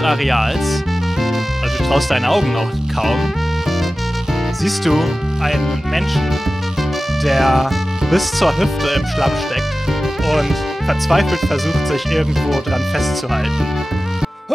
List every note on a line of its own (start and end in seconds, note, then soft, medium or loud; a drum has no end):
0.00 0.17 A#2 medium
0.00 0.14 D4 medium
0.00 0.14 G4 medium
0.00 0.14 A#4 medium
0.00 0.20 A#4 medium
0.08 short guiro medium
0.23 0.48 D2 loud
0.23 long guiro medium
0.54 0.79 D2 medium
0.54 0.76 D4 medium
0.54 0.76 G4 medium
0.54 0.84 G4 medium
0.54 0.77 A4 medium
0.54 high conga medium
0.54 short guiro medium
0.70 short guiro medium
0.85 1.10 F2 loud
0.85 1.00 A4 medium
0.85 long guiro medium
1.02 1.18 A#4 medium
1.16 1.42 A2 medium
1.16 1.39 C4 medium
1.16 1.39 F4 medium
1.16 1.39 A4 medium
1.16 1.32 C5 medium
1.16 high conga medium
1.16 short guiro medium
1.32 1.65 C5 loud
1.32 short guiro medium
1.48 1.73 C2 medium
1.48 long guiro medium
1.64 1.82 D5 loud
1.79 2.04 C2 medium
1.79 2.01 C4 medium
1.79 2.01 F4 medium
1.79 2.01 A4 medium
1.79 2.13 C5 medium
1.79 high conga medium
1.79 short guiro medium
1.94 short guiro medium
2.10 2.35 G2 medium
2.10 2.28 A4 medium
2.10 long guiro medium
2.27 2.73 G4 medium
2.41 2.66 A#2 medium
2.41 2.63 D4 medium
2.41 2.63 G4 medium
2.41 2.63 A#4 medium
2.41 high conga medium
2.41 short guiro medium
2.57 short guiro medium
2.72 2.97 D2 loud
2.72 long guiro medium
3.03 3.28 D2 medium
3.03 3.25 D4 medium
3.03 3.36 G4 medium
3.03 3.25 G4 medium
3.03 3.26 A4 medium
3.03 high conga medium
3.03 short guiro medium
3.19 short guiro medium
3.34 3.60 D#2 loud
3.34 3.66 A#4 medium
3.34 long guiro medium
3.65 3.90 F2 medium
3.65 3.88 D#4 medium
3.65 3.88 F4 medium
3.65 3.88 A#4 medium
3.65 3.80 D5 loud
3.65 high conga medium
3.65 short guiro medium
3.81 3.89 C5 medium
3.81 high conga medium
3.81 short guiro medium
3.96 4.22 A#1 loud
3.96 4.11 A#4 loud
3.96 long guiro medium
4.13 4.20 A#4 medium
4.28 4.53 A#1 medium
4.28 4.50 D#4 medium
4.28 4.50 F4 medium
4.28 4.52 A4 medium
4.28 4.50 A#4 medium
4.28 high conga medium
4.28 short guiro medium
4.43 short guiro medium
4.52 4.61 A4 medium
4.59 4.84 G2 loud
4.59 5.53 G4 medium
4.59 long guiro medium
4.90 5.15 A#2 medium
4.90 5.12 D4 medium
4.90 5.12 G4 medium
4.90 5.13 A#4 medium
4.90 high conga medium
4.90 short guiro medium
5.06 high conga medium
5.06 short guiro medium
5.22 5.46 D2 loud
5.22 long guiro medium
5.52 5.78 D2 medium
5.52 5.74 D4 medium
5.52 5.74 G4 medium
5.52 5.75 C5 medium
5.52 high conga medium
5.52 short guiro medium
5.68 short guiro medium
5.84 6.34 D2 loud
5.84 5.98 F#4 medium
5.84 long guiro medium
6.00 6.17 A#4 medium
6.15 6.37 D4 medium
6.15 6.37 F#4 medium
6.15 6.30 A4 medium
6.15 6.37 A4 medium
6.15 high conga medium
6.15 short guiro medium
6.30 6.60 A4 loud
6.30 high conga medium
6.30 short guiro medium
6.46 6.71 F#2 medium
6.46 low conga medium
6.46 long guiro medium
6.62 6.69 A#4 medium
6.77 6.90 D2 medium
6.77 6.99 D4 medium
6.77 6.99 F#4 medium
6.77 6.84 C5 loud
6.77 6.99 C5 medium
6.77 high conga medium
6.77 short guiro medium
6.93 7.21 D5 loud
6.93 short guiro medium
7.08 7.58 D2 medium
7.08 long guiro medium
7.24 7.53 D5 medium
7.39 7.61 D4 medium
7.39 7.61 F#4 medium
7.39 7.61 A4 medium
7.39 high conga medium
7.39 short guiro medium
7.55 high conga medium
7.55 short guiro medium
7.70 7.95 F#2 medium
7.70 7.85 A4 medium
7.70 low conga medium
7.70 long guiro medium
7.85 8.00 A4 medium
8.01 8.14 D2 medium
8.01 8.23 D4 medium
8.01 8.23 F#4 medium
8.01 8.30 A4 medium
8.01 8.23 C5 medium
8.01 high conga medium
8.01 low conga medium
8.01 short guiro medium
8.17 short guiro medium
8.32 8.82 G1 loud
8.32 8.61 A#4 loud
8.32 long guiro medium
8.63 8.85 D4 medium
8.63 8.85 G4 medium
8.63 8.85 A#4 medium
8.63 high conga medium
8.63 short guiro medium
8.79 9.01 D5 loud
8.79 short guiro medium
8.94 9.19 A#1 medium
8.94 low conga medium
8.94 long guiro medium
9.03 9.12 F#5 medium
9.11 9.41 D#5 loud
9.25 9.38 G1 medium
9.25 9.47 D4 medium
9.25 9.47 G4 medium
9.25 9.48 A4 medium
9.25 high conga medium
9.25 short guiro medium
9.41 9.56 D5 medium
9.41 short guiro medium
9.56 10.06 G1 loud
9.56 9.73 D5 loud
9.56 long guiro medium
9.71 9.86 C5 medium
9.87 10.09 D4 medium
9.87 10.09 G4 medium
9.87 10.01 A#4 medium
9.87 10.09 C5 medium
9.87 high conga medium
9.87 short guiro medium
10.02 10.20 G4 medium
10.02 high conga medium
10.02 short guiro medium
10.18 10.43 A#1 loud
10.18 10.35 A#4 loud
10.18 low conga medium
10.18 long guiro medium
10.34 10.48 G4 medium
10.49 10.62 G1 medium
10.49 10.71 D4 medium
10.49 10.82 G4 medium
10.49 10.72 G4 medium
10.49 10.72 A#4 medium
10.49 high conga medium
10.49 low conga medium
10.49 short guiro medium
10.65 short guiro medium
10.80 11.30 D2 loud
10.80 11.12 A4 medium
10.80 long guiro medium
11.12 11.33 D4 medium
11.12 11.34 F#4 medium
11.12 11.34 A4 medium
11.12 high conga medium
11.12 short guiro medium
11.28 11.56 C5 loud
11.28 short guiro medium
11.42 11.68 F#2 loud
11.42 low conga medium
11.42 long guiro medium
11.58 11.91 D5 loud
11.74 11.86 D2 medium
11.74 11.95 D4 medium
11.74 11.96 F#4 medium
11.74 11.96 C5 medium
11.74 high conga medium
11.74 short guiro medium
11.90 12.04 C5 medium
11.90 short guiro medium
12.05 12.54 D2 loud
12.05 12.19 D5 loud
12.05 long guiro medium
12.36 12.58 D4 medium
12.36 12.58 F#4 medium
12.36 12.58 A4 medium
12.36 12.43 C5 medium
12.36 high conga medium
12.36 short guiro medium
12.51 12.58 D5 medium
12.51 short guiro medium
12.66 12.92 F#2 loud
12.66 13.10 D5 loud
12.66 low conga medium
12.66 long guiro medium
12.97 13.10 D2 medium
12.97 13.19 D4 medium
12.97 13.20 F#4 medium
12.97 13.20 C5 medium
12.97 high conga medium
12.97 short guiro medium
13.14 short guiro medium
13.28 13.79 D2 loud
13.28 13.43 F#4 medium
13.28 long guiro medium
13.43 13.60 A#4 medium
13.59 13.82 D4 medium
13.59 13.82 F#4 medium
13.59 13.74 A4 medium
13.59 13.82 A4 medium
13.59 high conga medium
13.59 short guiro medium
13.75 14.07 A4 medium
13.75 short guiro medium
13.91 14.16 F#2 loud
13.91 low conga medium
13.91 long guiro medium
14.06 14.22 A#4 medium
14.22 high conga medium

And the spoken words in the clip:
Areals, also du traust deinen Augen auch kaum, siehst du einen Menschen, der bis zur Hüfte im Schlamm steckt und verzweifelt versucht, sich irgendwo dran festzuhalten.